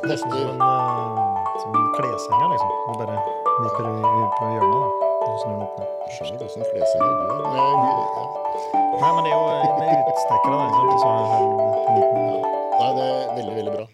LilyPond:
\new Staff \with { instrumentName = "Music box" } { \time 3/4 \key d \major \tempo 4 = 105 << { fis'''8 e'''8 d'''8 cis'''4 cis'''8 | d'''8 cis'''8 b''8 a''4 a''8 | d'''8 cis'''8 b''8 a''8 b''4 | a''2~ a''8 r8 |
d'''8 cis'''16 a''16 b''16 g''16 a''4 a''8 | g''8 b''8 a''8 g''8 g''8 a''16 b''16 | cis'''16 a''16 b''16 g''16 a''8 g''8. fis''16 g''16 e''16 | fis''8 a''8 g''8 fis''8 fis''4 | } \\ { \tuplet 3/2 { e'8 a''8 a'8 g''8 a''8 a'8 g''8 a''8 a'8 } | \tuplet 3/2 { d'8 d''8 a'8 fis''8 d''8 a'8 fis''8 d''8 a'8 } | \tuplet 3/2 { b'8 d''8 fis''8 d''8 fis''8 d''8 g'8 d''8 <d'' e''>8 } | \tuplet 3/2 { a'8 d''8 fis''8 d''8 fis''8 d''8 a'8 cis''8 <cis'' e''>8 } |
\tuplet 3/2 { d'8 d''8 a'8 fis''8 d''8 a'8 fis''8 d''8 a'8 } | \tuplet 3/2 { d'8 b'8 d''8 e''8 b'8 d''8 e''8 b'8 d''8 } | \tuplet 3/2 { cis'8 a'8 g'8 e''8 a'8 g'8 e''8 a'8 g'8 } | \tuplet 3/2 { d'8 a'8 d''8 fis''8 a'8 d''8~ d''8 a'8 d''8 } | } >> }